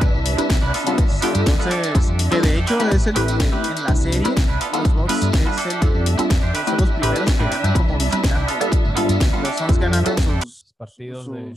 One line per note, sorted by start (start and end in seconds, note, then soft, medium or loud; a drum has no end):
0.00 0.35 G3 medium
0.00 0.35 C4 medium
0.00 3.87 D4 medium
0.00 0.35 D4 medium
0.00 0.35 E4 medium
0.00 0.35 B4 loud
0.00 3.87 E5 medium
0.00 kick loud
0.00 closed hi-hat medium
0.00 tambourine medium
0.14 0.38 C2 medium
0.14 tambourine soft
0.26 open hi-hat loud
0.37 0.51 G3 medium
0.37 0.52 C4 medium
0.37 0.52 D4 medium
0.37 0.52 E4 medium
0.37 0.52 B4 medium
0.37 muted clean electric guitar stroke loud
0.37 closed hi-hat soft
0.37 tambourine medium
0.49 0.57 C2 medium
0.49 muted clean electric guitar stroke soft
0.49 kick loud
0.49 snare loud
0.49 closed hi-hat medium
0.49 tambourine medium
0.62 0.70 C2 medium
0.62 0.73 D4 medium
0.62 0.74 E4 medium
0.62 0.74 B4 loud
0.62 tambourine soft
0.73 1.13 B3 medium
0.73 1.13 F4 medium
0.73 1.13 A4 loud
0.73 open hi-hat medium
0.86 1.09 G3 medium
0.86 1.09 B3 medium
0.86 1.09 D4 medium
0.86 1.09 F4 medium
0.86 1.09 A4 medium
0.86 closed hi-hat soft
0.86 tambourine medium
0.98 muted fingered electric bass stroke soft
0.98 kick loud
0.98 closed hi-hat medium
0.98 tambourine medium
1.11 1.18 G1 medium
1.11 tambourine soft
1.22 1.56 G3 medium
1.22 1.40 B3 loud
1.22 1.56 B3 medium
1.22 1.56 D4 medium
1.22 1.41 F4 loud
1.22 1.56 F4 medium
1.22 1.41 G4 loud
1.22 1.56 A4 loud
1.22 open hi-hat loud
1.34 1.42 G2 medium
1.34 closed hi-hat soft
1.34 tambourine medium
1.46 1.54 D2 medium
1.46 kick loud
1.46 snare loud
1.46 closed hi-hat medium
1.46 tambourine medium
1.58 1.69 G3 medium
1.58 1.69 B3 medium
1.58 1.69 D4 medium
1.58 1.70 F4 medium
1.58 1.69 F4 medium
1.58 1.70 A4 medium
1.58 1.71 B4 medium
1.58 tambourine soft
1.70 2.19 D4 medium
1.70 2.19 G4 medium
1.70 2.19 A4 loud
1.70 open hi-hat loud
1.84 closed hi-hat soft
1.84 tambourine medium
1.95 2.03 F2 medium
1.95 2.28 G3 medium
1.95 2.28 C4 medium
1.95 2.29 D4 medium
1.95 2.29 F4 medium
1.95 2.29 A4 loud
1.95 kick loud
1.95 closed hi-hat medium
1.95 tambourine medium
2.07 2.31 F2 medium
2.07 tambourine soft
2.19 open hi-hat loud
2.31 2.45 G3 medium
2.31 2.45 C4 medium
2.31 2.45 D4 medium
2.31 2.45 F4 medium
2.31 2.45 A4 medium
2.31 muted clean electric guitar stroke loud
2.31 muted fingered electric bass stroke soft
2.31 closed hi-hat soft
2.31 tambourine medium
2.42 2.51 F2 medium
2.42 muted clean electric guitar stroke soft
2.42 kick loud
2.42 snare loud
2.42 closed hi-hat medium
2.55 2.63 F2 medium
2.55 2.66 D4 medium
2.55 2.66 G4 medium
2.55 2.68 A4 loud
2.55 tambourine soft
2.67 3.06 C4 medium
2.67 3.07 G4 medium
2.67 3.07 B4 loud
2.67 open hi-hat medium
2.79 3.02 A3 medium
2.79 3.02 C4 medium
2.79 3.02 E4 medium
2.79 3.02 G4 medium
2.79 3.02 B4 medium
2.79 closed hi-hat soft
2.79 tambourine medium
2.91 2.99 A2 medium
2.91 kick loud
2.91 closed hi-hat medium
2.91 tambourine medium
3.04 tambourine soft
3.15 3.45 A1 medium
3.15 3.49 A3 medium
3.15 3.34 C4 loud
3.15 3.49 C4 medium
3.15 3.50 E4 medium
3.15 3.34 G4 medium
3.15 3.50 G4 medium
3.15 3.50 B4 loud
3.15 3.35 B4 loud
3.15 open hi-hat loud
3.28 closed hi-hat soft
3.28 tambourine medium
3.40 kick loud
3.40 snare loud
3.40 closed hi-hat medium
3.52 3.66 A3 medium
3.52 3.88 C4 medium
3.52 3.66 C4 medium
3.52 3.66 E4 medium
3.52 3.66 G4 medium
3.52 3.88 G4 medium
3.52 3.66 B4 loud
3.52 3.89 B4 medium
3.52 tambourine soft
3.64 open hi-hat medium
3.77 closed hi-hat soft
3.77 tambourine medium
3.88 3.96 C2 medium
3.88 4.22 G3 medium
3.88 4.22 C4 medium
3.88 10.44 D4 medium
3.88 4.22 D4 medium
3.88 4.22 E4 medium
3.88 4.22 B4 loud
3.88 10.44 E5 medium
3.88 kick loud
3.88 closed hi-hat medium
4.01 4.24 C2 medium
4.01 tambourine soft
4.12 open hi-hat loud
4.24 4.39 G3 medium
4.24 4.39 C4 medium
4.24 4.39 D4 medium
4.24 4.39 E4 medium
4.24 4.39 B4 medium
4.24 muted clean electric guitar stroke loud
4.24 closed hi-hat soft
4.24 tambourine medium
4.36 4.44 C2 medium
4.36 muted clean electric guitar stroke soft
4.36 kick loud
4.36 snare loud
4.36 closed hi-hat medium
4.48 4.56 C2 medium
4.48 4.60 D4 medium
4.48 4.60 E4 medium
4.48 4.61 B4 medium
4.48 tambourine soft
4.60 5.00 B3 medium
4.60 5.00 F4 medium
4.60 5.00 A4 loud
4.60 open hi-hat medium
4.73 4.95 G3 medium
4.73 4.96 B3 medium
4.73 4.96 D4 medium
4.73 4.96 F4 medium
4.73 4.96 A4 medium
4.73 closed hi-hat soft
4.73 tambourine medium
4.85 muted fingered electric bass stroke soft
4.85 kick loud
4.85 closed hi-hat medium
4.85 tambourine medium
4.97 5.05 G1 medium
4.97 tambourine soft
5.08 5.43 G3 medium
5.08 5.27 B3 loud
5.08 5.43 B3 medium
5.08 5.43 D4 medium
5.08 5.28 F4 medium
5.08 5.43 F4 medium
5.08 5.43 A4 loud
5.08 5.28 B4 loud
5.08 open hi-hat loud
5.21 5.29 G2 medium
5.21 closed hi-hat soft
5.21 tambourine medium
5.32 5.41 D2 medium
5.32 kick loud
5.32 snare loud
5.32 closed hi-hat medium
5.32 tambourine medium
5.45 5.56 G3 medium
5.45 5.57 B3 medium
5.45 5.56 B3 medium
5.45 5.56 D4 medium
5.45 5.57 F4 medium
5.45 5.56 F4 medium
5.45 5.57 A4 loud
5.45 5.58 B4 medium
5.45 tambourine soft
5.57 6.06 D4 medium
5.57 6.06 G4 medium
5.57 6.06 A4 loud
5.57 open hi-hat medium
5.70 closed hi-hat soft
5.70 tambourine medium
5.82 5.90 F2 medium
5.82 6.15 G3 medium
5.82 6.16 C4 medium
5.82 6.16 D4 medium
5.82 6.16 F4 medium
5.82 6.16 A4 loud
5.82 kick loud
5.82 closed hi-hat medium
5.82 tambourine medium
5.94 6.18 F2 medium
5.94 tambourine soft
6.06 open hi-hat loud
6.18 6.32 G3 medium
6.18 6.32 C4 medium
6.18 6.32 D4 medium
6.18 6.32 F4 medium
6.18 6.32 A4 medium
6.18 muted clean electric guitar stroke loud
6.18 muted fingered electric bass stroke soft
6.18 closed hi-hat medium
6.18 tambourine medium
6.29 6.38 F2 medium
6.29 muted clean electric guitar stroke soft
6.29 kick loud
6.29 snare loud
6.29 closed hi-hat medium
6.29 tambourine medium
6.42 6.50 F2 medium
6.42 6.53 D4 medium
6.42 6.53 G4 medium
6.42 6.55 C5 loud
6.42 tambourine soft
6.54 6.93 C4 medium
6.54 6.93 G4 medium
6.54 6.94 B4 loud
6.54 open hi-hat medium
6.67 6.89 A3 medium
6.67 6.89 C4 medium
6.67 6.89 E4 medium
6.67 6.89 G4 medium
6.67 6.90 B4 medium
6.67 closed hi-hat medium
6.67 tambourine medium
6.79 kick loud
6.79 closed hi-hat medium
6.79 tambourine medium
6.91 tambourine soft
7.02 7.11 A1 loud
7.02 7.36 A3 medium
7.02 7.21 C4 loud
7.02 7.36 C4 medium
7.02 7.36 E4 medium
7.02 7.21 G4 loud
7.02 7.37 G4 medium
7.02 7.37 B4 loud
7.02 7.21 B4 loud
7.02 open hi-hat loud
7.15 closed hi-hat soft
7.15 tambourine medium
7.27 kick loud
7.27 snare loud
7.27 closed hi-hat medium
7.27 tambourine medium
7.38 7.47 A2 medium
7.38 7.53 A3 medium
7.38 7.75 C4 medium
7.38 7.53 C4 medium
7.38 7.53 E4 medium
7.38 7.75 G4 medium
7.38 7.53 G4 medium
7.38 7.53 B4 loud
7.38 7.76 B4 loud
7.38 tambourine soft
7.51 muted fingered electric bass stroke soft
7.51 open hi-hat medium
7.64 7.71 G2 medium
7.64 closed hi-hat soft
7.64 tambourine medium
7.75 8.09 G3 medium
7.75 8.09 C4 medium
7.75 8.09 D4 medium
7.75 8.09 E4 medium
7.75 8.09 B4 loud
7.75 kick loud
7.75 closed hi-hat medium
7.75 tambourine medium
7.88 8.11 C2 medium
7.88 tambourine soft
8.00 open hi-hat loud
8.11 8.26 G3 medium
8.11 8.26 C4 medium
8.11 8.26 D4 medium
8.11 8.26 E4 medium
8.11 8.26 B4 medium
8.11 muted clean electric guitar stroke loud
8.11 closed hi-hat medium
8.11 tambourine medium
8.23 8.31 C2 medium
8.23 muted clean electric guitar stroke soft
8.23 kick loud
8.23 snare loud
8.23 closed hi-hat medium
8.23 tambourine medium
8.35 8.43 C2 medium
8.35 8.46 D4 medium
8.35 8.48 E4 medium
8.35 8.47 G4 loud
8.35 tambourine soft
8.47 8.87 B3 medium
8.47 8.87 F4 medium
8.47 8.87 A4 loud
8.47 open hi-hat medium
8.60 8.83 G3 medium
8.60 8.83 B3 medium
8.60 8.83 D4 medium
8.60 8.83 F4 medium
8.60 8.83 A4 medium
8.60 closed hi-hat medium
8.60 tambourine medium
8.71 muted fingered electric bass stroke soft
8.71 kick loud
8.71 closed hi-hat medium
8.71 tambourine medium
8.85 8.92 G1 medium
8.85 tambourine soft
8.95 9.30 G3 medium
8.95 9.14 B3 loud
8.95 9.30 B3 medium
8.95 9.30 D4 medium
8.95 9.15 F4 loud
8.95 9.30 F4 medium
8.95 9.30 A4 loud
8.95 9.15 A4 loud
8.95 open hi-hat loud
9.09 9.16 G2 medium
9.09 closed hi-hat medium
9.09 tambourine medium
9.20 9.28 D2 loud
9.20 kick loud
9.20 snare loud
9.20 closed hi-hat medium
9.32 9.43 G3 medium
9.32 9.43 B3 medium
9.32 9.43 D4 medium
9.32 9.44 F4 medium
9.32 9.43 F4 medium
9.32 9.44 A4 loud
9.32 tambourine soft
9.44 9.93 D4 medium
9.44 9.93 G4 medium
9.44 9.93 A4 loud
9.44 open hi-hat medium
9.57 closed hi-hat medium
9.57 tambourine medium
9.69 9.77 F2 medium
9.69 10.03 G3 medium
9.69 10.03 C4 medium
9.69 10.03 D4 medium
9.69 10.03 F4 medium
9.69 10.03 A4 loud
9.69 kick loud
9.69 closed hi-hat medium
9.69 tambourine medium
9.81 10.05 F2 medium
9.81 tambourine soft
9.93 open hi-hat loud
10.05 10.19 G3 medium
10.05 10.19 C4 medium
10.05 10.19 D4 medium
10.05 10.20 F4 medium
10.05 10.20 A4 medium
10.05 muted clean electric guitar stroke loud
10.05 muted fingered electric bass stroke soft
10.05 closed hi-hat medium
10.05 tambourine medium
10.16 10.25 F2 medium
10.16 muted clean electric guitar stroke soft
10.16 kick loud
10.16 snare loud
10.16 closed hi-hat medium
10.29 10.37 F2 medium
10.29 10.40 D4 medium
10.29 10.40 G4 medium
10.29 10.42 A4 loud
10.29 tambourine soft
10.40 10.44 C4 medium